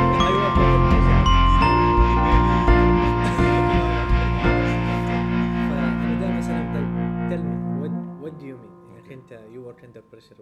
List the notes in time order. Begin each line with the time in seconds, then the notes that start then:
Already playing: F1 C3 F3 A3 C4 F4 A4 F5 C6
0.19 F1 F3 A3 C4 F4 D6
0.55 F1 F3 A3 C4 F4 A4 F5
0.90 F1 F2 C3 F3 A3 C4 F4
1.26 F1 F3 A3 C4 F4 C6
1.61 A#1 A#2 F3 A#3 D4 F4 A#4 F5 A#5
1.97 A#1 A#3 D4 F4
2.16 D4 F4 A#4 G5
2.32 A#1 A#2 F3 A#3 D4 F4
2.67 A#1 A#3 D4 F4 A#4 F5
3.02 A#1 F3 A#3 D4 F4
3.37 A#1 A#3 D4 F4 A#4 F5
3.73 A#1 A#2 F3 A#3 D4 F4
4.09 A#1 A#3 D4 F4
4.38 A#2 D4
4.43 A#1 F3 F4 A#4 F5
4.49 A#3
4.53 D4 F4